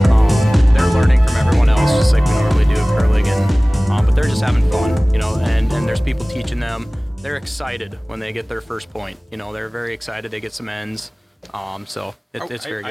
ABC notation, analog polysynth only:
X:1
M:4/4
L:1/8
Q:"Swing 16ths" 1/4=122
K:Ddor
V:1 name="Analog polysynth"
[G,CEA]3 [F,CEA]4 [^F,DEc]- | [^F,DEc]4 [G,D=FB]4 | [G,CEA]3 [F,CEA]4 [^F,DEc]- | [^F,DEc]4 [G,D=FB]4 |
[G,CEA]3 [F,CEA]4 [^F,DEc]- | [^F,DEc]4 [G,D=FB]4 |]